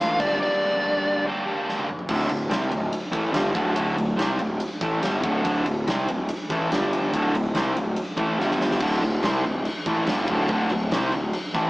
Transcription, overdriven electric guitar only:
Already playing: D2 A2 D3 A3 F4
0.20 G2 D3 G3 A#3 D4 G4
1.25 G2 D3 G3 A#3 D4 G4
1.46 G2 D3 G3 A#3 D4 G4
2.09 D2 A2 D3
2.28 D2 A2
2.49 C3 G3 C4
2.71 D2 A2
3.11 A2 E3 A3
3.32 G2 D3 G3
3.54 D2 A2 D3
3.75 D2 A2 D3
3.98 D2 A2
4.17 C3 G3 C4
4.40 D2 A2
4.82 A2 E3 A3
5.01 G2 D3 G3
5.22 D2 A2 D3
5.44 D2 A2 D3
5.66 D2 A2
5.87 C3 G3 C4
6.09 D2 A2
6.50 A2 E3 A3
6.71 G2 D3 G3
7.14 D2 A2 D3
7.34 D2 A2
7.55 C3 G3 C4
7.75 D2 A2
8.17 A2 E3 A3
8.38 G2 D3 G3
8.81 D2 A2 D3
9.03 D2 A2
9.23 C3 G3 C4
9.45 D2 A2
9.87 A2 E3 A3
10.09 G2 D3 G3
10.30 D2 A2 D3
10.51 D2 A2 D3
10.72 D2 A2
10.92 C3 G3 C4
11.13 D2 A2
11.54 A2 E3 A3

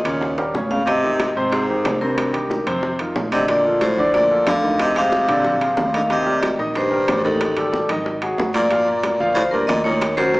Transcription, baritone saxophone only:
0.04 A#2
0.69 C#3
0.85 C3
1.51 G#2
2.01 G2
3.32 C3
3.48 A#2
3.81 A2
4.15 A#2
4.48 D3
4.81 C3
4.98 C3
5.95 D3
6.11 C3
6.76 G2
7.24 D#2
8.54 A#2
9.34 A2
9.52 G2
9.67 A#2
9.84 A#2
10.17 F#2

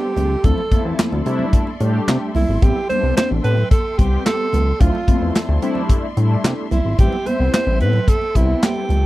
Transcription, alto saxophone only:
Already playing: G4
0.45 A4
2.35 E4
2.63 G4
2.89 C5
3.17 C5
3.44 B4
3.71 A4
3.98 G4
4.25 A4
4.80 F4
6.72 E4
6.99 G4
7.26 C5
7.54 C5
7.81 B4
8.08 A4
8.36 E4
8.63 G4

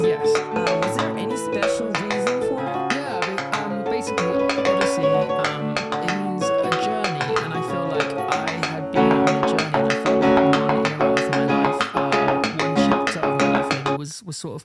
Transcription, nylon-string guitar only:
0.03 D3 A4
0.20 F#4
0.24 A4
0.36 F#4
0.51 A3
0.56 B4
0.67 C#5
0.83 A2
0.99 C#3
1.14 D3
1.30 E3 B4
1.47 E4
1.52 B4
1.62 C#5
1.78 G#3
1.95 B4
2.10 B2
2.41 A4
2.57 C#3 F3 G#4
2.66 F4
2.74 F#4
2.91 G#4
3.06 F3
3.11 A4
3.23 G#4
3.38 C#3
3.54 D3
3.70 F3
3.86 F#2 A4
4.07 B4
4.17 C#5
4.33 C#4
4.39 B4
4.50 C#5
4.58 D5
4.65 F#2 C#5
4.82 B4
4.97 F#4
5.03 C#5
5.12 D3 A3 D4 F#4
5.21 B4
5.29 C#5
5.45 D5
5.60 A3
5.77 D4
5.93 D3
6.09 F#4
6.25 F#4
6.41 E3 C#5
6.58 B4
6.64 F#4
6.74 G#4
6.82 F#4
6.89 E4 G#4
7.05 E4
7.20 B2
7.28 A4
7.38 G#4
7.54 F#4
7.68 C#3 C#5
7.85 F3
7.94 A4
8.02 G#4
8.16 F3 F#4
8.32 F#2 F#3 A3 E4
8.49 A3
8.80 F#3
8.95 F#2 C#3 F#3 A3 C#4 F#4
9.27 F#3 A3 C#4 F#4
9.42 F#3 A3 C#4 F#4
9.58 muted nylon-string guitar stroke
9.74 F#3 A3 C#4 F#4
10.06 F#3 A3 C#4 F#4
10.21 F#2 C#3 F#3 A3 C#4 F#4
10.53 F#3 A3 C#4 F#4
10.69 F#3 A3 C#4 F#4
10.85 muted nylon-string guitar stroke
10.99 F#3 A3 C#4 F#4
11.32 F#3 A3 C#4 F#4
11.48 C#3 G#3 C#4 F4 G#4
11.64 C#4 G#4
11.79 muted nylon-string guitar stroke
11.95 C#4 F4 G#4
12.12 C#3 G#3 C#4 F4 G#4
12.29 C#4 F4
12.43 muted nylon-string guitar stroke
12.60 C#4 F4 G#4
12.75 C#3 G#3 C#4 F4 G#4
12.91 C#4 F4 G#4
13.07 muted nylon-string guitar stroke
13.23 C#4 F4 G#4
13.39 C#3 G#3 C#4 F4 G#4
13.55 C#4 F4 G#4
13.71 muted nylon-string guitar stroke
13.86 C#4 F4 G#4

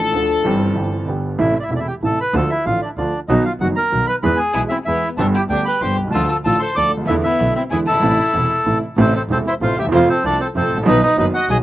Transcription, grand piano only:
Already playing: A1 A2 F3 A3 D4 A4
0.12 D2 D3 F3 A3 D4 A4
0.43 G1 G2 E3 G3 C4 G4
0.74 G1 G2 E3 G3 C4
0.78 G4
1.05 G1 G2 D3 G3 B3
1.10 G4
1.38 A1 A2 C3 E3 A3 E4
1.71 E1 E2 C3 E3 A3 E4
2.03 A1 A2 C3 E3 A3 E4
2.34 D2 D3 F3 A3 F4
2.66 A1 A2 D3 F3 A3 F4
2.98 D2 D3 F3 A3 F4
3.29 B1 B2 D#3 F#3 B3 F#4
3.61 F#1 F#2 D#3 F#3 B3 F#4
3.92 B1 B2 D#3 F#3 B3 F#4
4.23 E2 E3 G#3 B3 G#4
4.55 B1 B2 E3 G#3 B3 G#4
4.87 E2 E3 G#3 B3 G#4
5.18 G1 G2 D3 G3 B3 G4
5.50 D2 D3 G3 B3 G4
5.82 G1 G2 D3 G3 B3 G4
6.03 B1
6.07 C2 C#2
6.14 D2 D3 F3 A3 F4
6.46 A1 A2 D3 F3 A3 F4
6.77 D2 D3 F3 A3 F4
6.97 C#2
7.01 D2
7.06 D#2 E2 D3 E3 A3 B3
7.10 E4
7.40 B1 B2 D3 A3 B3 E4
7.72 E2 D3 E3 G#3 B3 E4
7.91 F#1 G1
8.00 G#1 A1 A2 C3 E3 A3 E4
8.34 E1 E2 C3 E3 A3 E4
8.66 A1 A2 C3 E3 A3 E4
8.98 A1 A2 C3 E3 A3 E4
9.30 E1 E2 C3 E3 A3 E4
9.61 A1 A2 C3 E3 A3 E4
9.81 D2 D#2
9.88 E2 F2 C3 F3 A3 F4
10.24 C2 C3 F3 A3 F4
10.55 F2 C3 F3 A3 F4
10.74 G#1 A1
10.83 A#1 B1 B2 D#3 F#3 B3 F#4
11.17 F#1 F#2 D#3 F#3 B3 F#4
11.49 B1 B2 D#3 F#3 B3 F#4

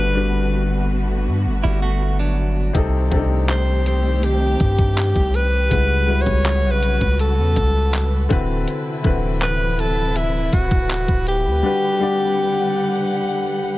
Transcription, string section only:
Already playing: D3 A3 B3 F#4
2.75 D#3 A3 C4 G4
5.71 C#3 G3 F#4 B4
8.30 C3 E3 E4
11.64 D3 G3 F#5

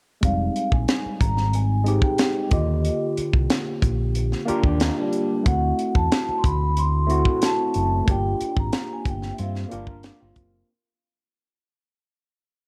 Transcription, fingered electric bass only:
0.23 F1
0.72 A#1
1.06 muted fingered electric bass stroke
1.21 G#1
2.52 D#2
3.18 muted fingered electric bass stroke
3.34 C2
3.83 A#1
4.49 muted fingered electric bass stroke
4.64 D#2
5.46 D2
5.95 E2
6.29 muted fingered electric bass stroke
6.44 D2
7.76 F#1
8.08 G1
8.41 muted fingered electric bass stroke
8.57 G#1
9.06 G1
9.39 G2
9.73 G1
10.22 G1
10.37 F#1

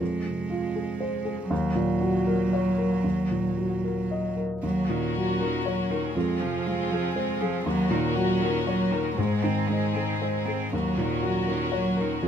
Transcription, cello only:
0.00 G#3
1.51 F#3
4.64 F#3
4.89 D#3
5.15 F#3
5.40 D#3
5.66 F#3
5.90 D#3
6.16 G#3
6.41 F3
6.66 G#3
6.90 F3
7.16 G#3
7.41 F3
7.65 F#3
7.91 D#3
8.15 F#3
8.41 D#3
8.66 F#3
8.91 D#3
9.16 G#3
9.44 C4
9.69 G#3
9.95 C4
10.20 G#3
10.46 C4
10.74 F#3
11.00 D#3
11.25 F#3
11.49 D#3
11.75 F#3
12.01 D#3

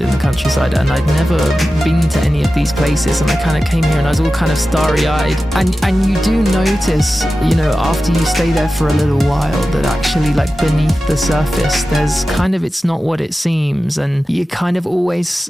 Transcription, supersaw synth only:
0.02 G#3 D#4 F4 A#4 F5
0.45 G#3 D#4 F4 A#4 D#5
0.75 G#3 D#4 F4 A#4 C#5
1.08 G#3 D#4 F4 A#4 C#5
1.39 G#3 D#4 F4 A#4 C#5
1.71 G#3 D#4 F4 A#4 F5
2.14 G#3 D#4 F4 A#4 D#5
2.44 G#3 C#4 F4 A#4 C5
2.77 G#3 C#4 F4 A#4 C5
3.08 G#3 C#4 F4 A#4 C5
3.40 G#3 C#4 F4 A#4 D#5
3.83 G#3 C#4 F4 A#4 C#5
4.13 G#3 C#4 F4 A#4 C5
4.46 G#3 C#4 F4 A#4 C5
4.77 G#3 C#4 F4 A#4 C5
5.09 G#3 C#4 F4 A#4 D#5
5.52 G#3 C#4 F4 A#4 C#5
5.82 G#3 D#4 F#4 A#4 C#5
6.15 G#3 D#4 F#4 A#4 C#5
6.46 G#3 D#4 F#4 A#4 C5
6.78 G#3 D#4 F#4 A#4 F5
7.21 G#3 D#4 F#4 A#4 D#5
7.51 G#3 D#4 F#4 A#4 C#5
7.84 G#3 D#4 F#4 A#4 C#5
8.15 G#3 D#4 F#4 A#4 C5
8.47 G#3 D#4 F#4 A#4 F5
8.90 G#3 D#4 F#4 A#4 D#5
9.20 F#3 C#4 F4 A#4 C#5
9.53 F#3 C#4 F4 A#4 C#5
9.84 F#3 C#4 F4 A#4 C#5
10.16 F#3 C#4 F4 A#4 F5
10.59 F#3 C#4 F4 A#4 D#5
10.89 F#3 C#4 F4 A#4 C#5
11.22 F#3 C#4 F4 A#4 C#5
11.53 F#3 C#4 F4 A#4 C#5
11.85 F#3 C#4 F4 A#4 F5
12.28 F#3 C#4 F4 A#4 D#5

